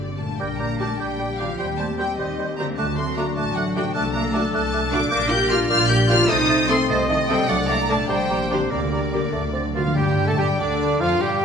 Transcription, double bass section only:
0, 0, Header, 1, 2, 480
1, 0, Start_track
1, 0, Key_signature, -2, "minor"
1, 0, Tempo, 401070
1, 472, Time_signature, 6, 3, 24, 8
1, 3327, Tempo, 388853
1, 6687, Tempo, 398406
1, 9567, Tempo, 414651
1, 13681, End_track
2, 0, Start_track
2, 0, Title_t, "Double bass section"
2, 0, Program_c, 0, 48
2, 0, Note_on_c, 0, 31, 54
2, 205, Note_off_c, 0, 31, 0
2, 470, Note_on_c, 0, 34, 69
2, 1072, Note_off_c, 0, 34, 0
2, 1194, Note_on_c, 0, 34, 61
2, 1783, Note_off_c, 0, 34, 0
2, 1902, Note_on_c, 0, 39, 68
2, 2494, Note_off_c, 0, 39, 0
2, 2616, Note_on_c, 0, 39, 69
2, 3209, Note_off_c, 0, 39, 0
2, 3327, Note_on_c, 0, 38, 74
2, 3926, Note_off_c, 0, 38, 0
2, 4047, Note_on_c, 0, 33, 71
2, 4646, Note_off_c, 0, 33, 0
2, 4765, Note_on_c, 0, 36, 79
2, 5365, Note_off_c, 0, 36, 0
2, 5486, Note_on_c, 0, 36, 79
2, 6085, Note_off_c, 0, 36, 0
2, 6202, Note_on_c, 0, 34, 90
2, 6803, Note_off_c, 0, 34, 0
2, 6921, Note_on_c, 0, 34, 90
2, 7515, Note_off_c, 0, 34, 0
2, 7637, Note_on_c, 0, 36, 97
2, 8239, Note_off_c, 0, 36, 0
2, 8365, Note_on_c, 0, 36, 96
2, 8965, Note_off_c, 0, 36, 0
2, 9084, Note_on_c, 0, 36, 97
2, 9683, Note_off_c, 0, 36, 0
2, 9801, Note_on_c, 0, 34, 87
2, 10394, Note_off_c, 0, 34, 0
2, 10512, Note_on_c, 0, 38, 83
2, 11114, Note_off_c, 0, 38, 0
2, 11233, Note_on_c, 0, 38, 71
2, 11834, Note_off_c, 0, 38, 0
2, 11958, Note_on_c, 0, 43, 79
2, 12298, Note_off_c, 0, 43, 0
2, 12324, Note_on_c, 0, 45, 85
2, 12446, Note_off_c, 0, 45, 0
2, 12446, Note_on_c, 0, 43, 86
2, 12539, Note_off_c, 0, 43, 0
2, 12692, Note_on_c, 0, 38, 81
2, 13160, Note_off_c, 0, 38, 0
2, 13172, Note_on_c, 0, 41, 91
2, 13405, Note_off_c, 0, 41, 0
2, 13413, Note_on_c, 0, 43, 78
2, 13681, Note_off_c, 0, 43, 0
2, 13681, End_track
0, 0, End_of_file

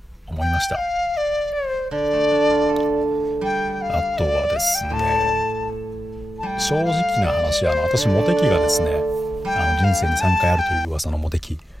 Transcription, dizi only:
0, 0, Header, 1, 2, 480
1, 0, Start_track
1, 0, Tempo, 775194
1, 241, Time_signature, 2, 2, 24, 8
1, 1198, Tempo, 746269
1, 3118, Tempo, 765306
1, 5038, Tempo, 740741
1, 6896, End_track
2, 0, Start_track
2, 0, Title_t, "Dizi"
2, 0, Program_c, 0, 73
2, 245, Note_on_c, 0, 79, 80
2, 440, Note_off_c, 0, 79, 0
2, 440, Note_on_c, 0, 79, 57
2, 472, Note_on_c, 0, 77, 74
2, 482, Note_off_c, 0, 79, 0
2, 724, Note_on_c, 0, 74, 69
2, 733, Note_off_c, 0, 77, 0
2, 949, Note_on_c, 0, 72, 62
2, 958, Note_off_c, 0, 74, 0
2, 1180, Note_off_c, 0, 72, 0
2, 1184, Note_on_c, 0, 74, 82
2, 1891, Note_off_c, 0, 74, 0
2, 2169, Note_on_c, 0, 79, 82
2, 2361, Note_off_c, 0, 79, 0
2, 2361, Note_on_c, 0, 79, 54
2, 2408, Note_on_c, 0, 77, 77
2, 2417, Note_off_c, 0, 79, 0
2, 2641, Note_on_c, 0, 74, 76
2, 2650, Note_off_c, 0, 77, 0
2, 2887, Note_on_c, 0, 77, 81
2, 2896, Note_off_c, 0, 74, 0
2, 3007, Note_on_c, 0, 79, 81
2, 3017, Note_off_c, 0, 77, 0
2, 3125, Note_on_c, 0, 81, 94
2, 3134, Note_off_c, 0, 79, 0
2, 3599, Note_off_c, 0, 81, 0
2, 4037, Note_on_c, 0, 81, 52
2, 4086, Note_on_c, 0, 79, 75
2, 4095, Note_off_c, 0, 81, 0
2, 4322, Note_off_c, 0, 79, 0
2, 4325, Note_on_c, 0, 77, 71
2, 4573, Note_on_c, 0, 74, 74
2, 4583, Note_off_c, 0, 77, 0
2, 4823, Note_on_c, 0, 72, 75
2, 4833, Note_off_c, 0, 74, 0
2, 5048, Note_on_c, 0, 74, 73
2, 5058, Note_off_c, 0, 72, 0
2, 5767, Note_off_c, 0, 74, 0
2, 5996, Note_on_c, 0, 79, 88
2, 6242, Note_on_c, 0, 77, 81
2, 6252, Note_off_c, 0, 79, 0
2, 6364, Note_on_c, 0, 79, 91
2, 6374, Note_off_c, 0, 77, 0
2, 6480, Note_on_c, 0, 81, 100
2, 6490, Note_off_c, 0, 79, 0
2, 6727, Note_on_c, 0, 79, 86
2, 6737, Note_off_c, 0, 81, 0
2, 6896, Note_off_c, 0, 79, 0
2, 6896, End_track
0, 0, End_of_file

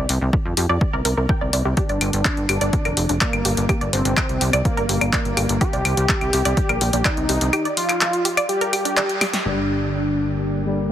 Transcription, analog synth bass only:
0, 0, Header, 1, 2, 480
1, 0, Start_track
1, 0, Key_signature, -2, "minor"
1, 0, Tempo, 480000
1, 1771, Time_signature, 4, 2, 24, 8
1, 10915, End_track
2, 0, Start_track
2, 0, Title_t, "Analog synth bass"
2, 0, Program_c, 0, 38
2, 93, Note_on_c, 0, 36, 99
2, 184, Note_off_c, 0, 36, 0
2, 215, Note_on_c, 0, 36, 87
2, 303, Note_off_c, 0, 36, 0
2, 455, Note_on_c, 0, 41, 84
2, 543, Note_off_c, 0, 41, 0
2, 574, Note_on_c, 0, 41, 99
2, 665, Note_off_c, 0, 41, 0
2, 695, Note_on_c, 0, 41, 90
2, 783, Note_off_c, 0, 41, 0
2, 935, Note_on_c, 0, 36, 87
2, 1023, Note_off_c, 0, 36, 0
2, 1052, Note_on_c, 0, 36, 98
2, 1144, Note_off_c, 0, 36, 0
2, 1174, Note_on_c, 0, 36, 90
2, 1263, Note_off_c, 0, 36, 0
2, 1414, Note_on_c, 0, 36, 83
2, 1503, Note_off_c, 0, 36, 0
2, 1533, Note_on_c, 0, 36, 97
2, 1624, Note_off_c, 0, 36, 0
2, 1654, Note_on_c, 0, 36, 90
2, 1743, Note_off_c, 0, 36, 0
2, 1895, Note_on_c, 0, 31, 84
2, 1983, Note_off_c, 0, 31, 0
2, 2013, Note_on_c, 0, 31, 102
2, 2104, Note_off_c, 0, 31, 0
2, 2134, Note_on_c, 0, 31, 93
2, 2222, Note_off_c, 0, 31, 0
2, 2374, Note_on_c, 0, 31, 87
2, 2462, Note_off_c, 0, 31, 0
2, 2493, Note_on_c, 0, 31, 100
2, 2584, Note_off_c, 0, 31, 0
2, 2614, Note_on_c, 0, 31, 91
2, 2702, Note_off_c, 0, 31, 0
2, 2855, Note_on_c, 0, 29, 88
2, 2943, Note_off_c, 0, 29, 0
2, 2973, Note_on_c, 0, 29, 100
2, 3064, Note_off_c, 0, 29, 0
2, 3094, Note_on_c, 0, 29, 91
2, 3182, Note_off_c, 0, 29, 0
2, 3334, Note_on_c, 0, 31, 89
2, 3423, Note_off_c, 0, 31, 0
2, 3451, Note_on_c, 0, 31, 94
2, 3543, Note_off_c, 0, 31, 0
2, 3573, Note_on_c, 0, 31, 91
2, 3662, Note_off_c, 0, 31, 0
2, 3813, Note_on_c, 0, 31, 86
2, 3902, Note_off_c, 0, 31, 0
2, 3932, Note_on_c, 0, 31, 101
2, 4023, Note_off_c, 0, 31, 0
2, 4053, Note_on_c, 0, 31, 91
2, 4142, Note_off_c, 0, 31, 0
2, 4293, Note_on_c, 0, 36, 88
2, 4382, Note_off_c, 0, 36, 0
2, 4411, Note_on_c, 0, 36, 103
2, 4503, Note_off_c, 0, 36, 0
2, 4533, Note_on_c, 0, 36, 94
2, 4622, Note_off_c, 0, 36, 0
2, 4773, Note_on_c, 0, 31, 88
2, 4862, Note_off_c, 0, 31, 0
2, 4891, Note_on_c, 0, 31, 100
2, 4983, Note_off_c, 0, 31, 0
2, 5253, Note_on_c, 0, 31, 88
2, 5342, Note_off_c, 0, 31, 0
2, 5371, Note_on_c, 0, 31, 93
2, 5463, Note_off_c, 0, 31, 0
2, 5492, Note_on_c, 0, 31, 93
2, 5582, Note_off_c, 0, 31, 0
2, 5733, Note_on_c, 0, 36, 83
2, 5822, Note_off_c, 0, 36, 0
2, 5852, Note_on_c, 0, 36, 99
2, 5943, Note_off_c, 0, 36, 0
2, 5974, Note_on_c, 0, 36, 91
2, 6062, Note_off_c, 0, 36, 0
2, 6215, Note_on_c, 0, 36, 84
2, 6303, Note_off_c, 0, 36, 0
2, 6333, Note_on_c, 0, 36, 102
2, 6424, Note_off_c, 0, 36, 0
2, 6454, Note_on_c, 0, 36, 92
2, 6542, Note_off_c, 0, 36, 0
2, 6694, Note_on_c, 0, 34, 88
2, 6782, Note_off_c, 0, 34, 0
2, 6813, Note_on_c, 0, 34, 101
2, 6904, Note_off_c, 0, 34, 0
2, 6934, Note_on_c, 0, 34, 93
2, 7022, Note_off_c, 0, 34, 0
2, 7175, Note_on_c, 0, 36, 87
2, 7263, Note_off_c, 0, 36, 0
2, 7292, Note_on_c, 0, 36, 99
2, 7384, Note_off_c, 0, 36, 0
2, 7414, Note_on_c, 0, 36, 91
2, 7502, Note_off_c, 0, 36, 0
2, 9454, Note_on_c, 0, 31, 84
2, 10915, Note_off_c, 0, 31, 0
2, 10915, End_track
0, 0, End_of_file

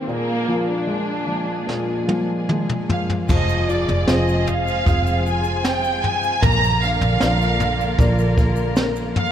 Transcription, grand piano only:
0, 0, Header, 1, 2, 480
1, 0, Start_track
1, 0, Tempo, 801068
1, 54, Time_signature, 4, 2, 24, 8
1, 1974, Tempo, 782269
1, 5666, End_track
2, 0, Start_track
2, 0, Title_t, "Grand piano"
2, 0, Program_c, 0, 0
2, 0, Control_c, 0, 64, 127
2, 0, Note_on_c, 0, 51, 41
2, 0, Note_on_c, 0, 58, 45
2, 44, Note_on_c, 0, 46, 51
2, 62, Control_c, 0, 64, 0
2, 67, Note_off_c, 0, 51, 0
2, 67, Note_off_c, 0, 58, 0
2, 154, Control_c, 0, 64, 127
2, 284, Note_on_c, 0, 53, 43
2, 523, Note_on_c, 0, 56, 43
2, 750, Note_off_c, 0, 53, 0
2, 759, Note_on_c, 0, 53, 44
2, 991, Note_off_c, 0, 46, 0
2, 1000, Note_on_c, 0, 46, 50
2, 1235, Note_off_c, 0, 53, 0
2, 1244, Note_on_c, 0, 53, 42
2, 1466, Note_off_c, 0, 56, 0
2, 1492, Note_on_c, 0, 56, 42
2, 1724, Note_off_c, 0, 53, 0
2, 1733, Note_on_c, 0, 53, 46
2, 1946, Note_off_c, 0, 46, 0
2, 1959, Note_off_c, 0, 56, 0
2, 1960, Note_off_c, 0, 53, 0
2, 1968, Note_on_c, 0, 53, 60
2, 1982, Control_c, 0, 64, 0
2, 2098, Control_c, 0, 64, 127
2, 2449, Note_on_c, 0, 60, 48
2, 2453, Note_on_c, 0, 65, 44
2, 2454, Note_on_c, 0, 68, 48
2, 2922, Note_off_c, 0, 60, 0
2, 2924, Note_off_c, 0, 65, 0
2, 2924, Note_off_c, 0, 68, 0
2, 2934, Note_on_c, 0, 65, 47
2, 2936, Note_on_c, 0, 60, 47
2, 2940, Note_on_c, 0, 68, 53
2, 3403, Note_off_c, 0, 60, 0
2, 3403, Note_off_c, 0, 65, 0
2, 3406, Note_off_c, 0, 68, 0
2, 3872, Note_off_c, 0, 53, 0
2, 3893, Note_on_c, 0, 58, 54
2, 3906, Control_c, 0, 64, 0
2, 4004, Control_c, 0, 64, 127
2, 4377, Note_on_c, 0, 65, 50
2, 4379, Note_on_c, 0, 70, 45
2, 4382, Note_on_c, 0, 74, 49
2, 4841, Note_off_c, 0, 65, 0
2, 4842, Note_off_c, 0, 70, 0
2, 4844, Note_off_c, 0, 74, 0
2, 4857, Note_on_c, 0, 65, 54
2, 4861, Note_on_c, 0, 70, 49
2, 4865, Note_on_c, 0, 74, 58
2, 5320, Note_off_c, 0, 65, 0
2, 5322, Note_off_c, 0, 70, 0
2, 5324, Note_off_c, 0, 74, 0
2, 5666, Note_off_c, 0, 58, 0
2, 5666, End_track
0, 0, End_of_file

